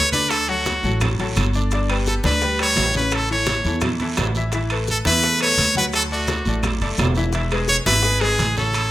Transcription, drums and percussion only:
0.12 high bongo, high conga, short guiro, maracas
0.31 high bongo, high conga, high timbale, long guiro, claves, maracas
0.48 high conga, maracas
0.66 high bongo, high conga, high timbale, short guiro, maracas
0.83 high bongo, high conga, short guiro, maracas
1.01 high bongo, high conga, low conga, high timbale, long guiro, claves, maracas
1.19 high bongo, high conga, high timbale, maracas
1.36 high bongo, low bongo, high conga, high timbale, short guiro, claves, maracas
1.53 high bongo, high conga, short guiro, maracas
1.71 high bongo, high timbale, long guiro, maracas
1.89 high conga, high timbale, claves, maracas
2.06 high bongo, high conga, short guiro, maracas
2.23 high bongo, high conga, high timbale, short guiro, maracas
2.41 high bongo, high conga, long guiro, maracas
2.59 high bongo, high conga, high timbale, claves, maracas
2.76 high bongo, low bongo, high conga, high timbale, low timbale, short guiro, maracas
2.93 high bongo, high conga, short guiro, maracas
3.11 high bongo, high conga, high timbale, long guiro, claves, maracas
3.28 high conga, maracas
3.46 high bongo, high conga, high timbale, short guiro, maracas
3.64 high bongo, high conga, short guiro, maracas
3.81 high bongo, high conga, low conga, high timbale, long guiro, claves, maracas
3.99 high bongo, high conga, low conga, high timbale, maracas
4.17 high bongo, low bongo, high conga, high timbale, low timbale, short guiro, claves, maracas
4.35 high bongo, high conga, short guiro, maracas
4.52 high bongo, high conga, high timbale, long guiro, maracas
4.70 high conga, high timbale, claves, maracas
4.87 high bongo, high conga, short guiro, maracas
5.05 high bongo, high conga, high timbale, short guiro, maracas
5.22 high bongo, high conga, maracas
5.40 high bongo, high conga, high timbale, claves, maracas
5.57 high bongo, low bongo, high conga, high timbale, short guiro, maracas
5.75 high bongo, high conga, short guiro, maracas
5.93 high bongo, high conga, high timbale, long guiro, claves, maracas
6.10 high conga, maracas
6.28 high bongo, high conga, high timbale, short guiro, maracas
6.45 high bongo, high conga, short guiro, maracas
6.63 high bongo, high conga, low conga, high timbale, long guiro, claves, maracas
6.81 high bongo, high conga, high timbale, maracas
6.97 high bongo, low bongo, high conga, high timbale, low timbale, short guiro, claves, maracas
7.15 high bongo, high conga, short guiro, maracas
7.33 high bongo, high conga, high timbale, long guiro, maracas
7.50 high conga, high timbale, claves, maracas
7.68 high bongo, high conga, short guiro, maracas
7.85 high bongo, high conga, high timbale, short guiro, maracas
8.03 high bongo, high conga, long guiro, maracas
8.21 high bongo, high conga, high timbale, claves, maracas
8.39 high bongo, low bongo, high conga, high timbale, short guiro, maracas
8.56 high bongo, high conga, short guiro, maracas
8.74 high bongo, high conga, high timbale, long guiro, claves, maracas

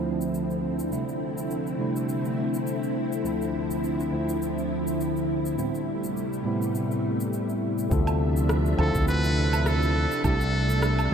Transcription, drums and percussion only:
0.21 shaker
0.34 shaker
0.51 shaker
0.79 shaker
0.93 shaker
1.09 shaker
1.38 shaker
1.51 shaker
1.67 shaker
1.96 shaker
2.09 shaker
2.25 shaker
2.54 shaker
2.67 shaker
2.83 shaker
3.12 shaker
3.26 shaker
3.42 shaker
3.71 shaker
3.84 shaker
4.00 shaker
4.29 shaker
4.42 shaker
4.58 shaker
4.87 shaker
5.01 shaker
5.17 shaker
5.46 shaker
5.59 shaker
5.75 shaker
6.04 shaker
6.17 shaker
6.33 shaker
6.62 shaker
6.75 shaker
6.91 shaker
7.20 shaker
7.33 shaker
7.49 shaker
7.78 shaker
7.91 kick, shaker
8.07 low woodblock, shaker
8.37 shaker
8.49 cross-stick, shaker
8.66 shaker
8.79 low woodblock
8.95 kick, shaker
9.08 shaker
9.24 shaker
9.53 low woodblock, shaker
9.66 cross-stick, shaker
9.82 shaker
10.12 shaker
10.24 kick, low woodblock, shaker
10.41 shaker
10.70 shaker
10.82 cross-stick, shaker
10.99 low woodblock, shaker

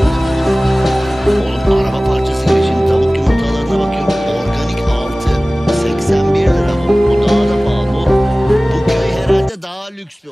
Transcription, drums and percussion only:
0.02 kick, ride
0.24 snare
0.43 ride
0.84 snare, ride
1.25 ride
1.65 kick, ride
2.05 ride
2.45 snare, ride
2.86 ride
3.27 kick, ride
3.47 snare
3.68 ride
4.08 snare, ride
4.47 ride
4.87 kick, ride
5.26 kick, ride
5.66 snare, ride
6.07 ride
6.46 kick, ride
6.67 snare
6.86 ride
7.26 snare, ride
7.66 ride
8.06 kick, ride
8.47 ride
8.86 snare, ride
9.27 ride

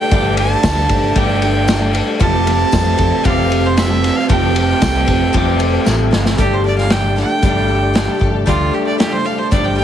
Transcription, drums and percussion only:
0.11 kick, ride
0.37 ride
0.63 kick, snare, ride, tambourine
0.89 kick, ride
1.16 kick, ride
1.42 ride
1.68 snare, ride, tambourine
1.95 ride
2.20 kick, ride
2.47 snare, ride
2.72 kick, snare, ride, tambourine
2.98 kick, ride
3.25 kick, ride
3.52 ride
3.77 snare, ride, tambourine
4.04 snare, ride
4.29 kick, ride
4.56 ride
4.82 kick, snare, ride, tambourine
5.08 kick, ride
5.34 kick, ride
5.60 ride
5.86 snare, tambourine
6.13 snare
6.26 snare
6.38 kick, closed hi-hat
6.78 snare
6.90 snare, closed hi-hat
7.17 snare
7.43 kick, closed hi-hat
7.95 snare, closed hi-hat
8.21 kick
8.47 kick, closed hi-hat
9.00 snare, closed hi-hat
9.52 kick, closed hi-hat

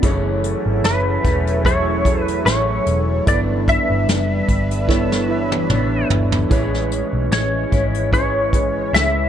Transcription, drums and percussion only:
0.03 kick, closed hi-hat
0.44 closed hi-hat
0.84 snare, closed hi-hat
1.24 kick, closed hi-hat
1.47 closed hi-hat
1.65 kick, closed hi-hat
2.05 kick, closed hi-hat
2.28 closed hi-hat
2.47 snare, closed hi-hat
2.86 closed hi-hat
3.27 kick, closed hi-hat
3.68 kick, closed hi-hat
4.08 snare, closed hi-hat
4.48 kick, closed hi-hat
4.71 closed hi-hat
4.89 kick, snare
5.12 snare
5.52 high tom
5.70 mid tom
6.10 floor tom
6.32 floor tom
6.51 kick, closed hi-hat
6.74 snare
6.92 closed hi-hat
7.32 snare, closed hi-hat
7.72 kick, closed hi-hat
7.94 closed hi-hat
8.13 kick, closed hi-hat
8.53 kick, closed hi-hat
8.95 snare, closed hi-hat

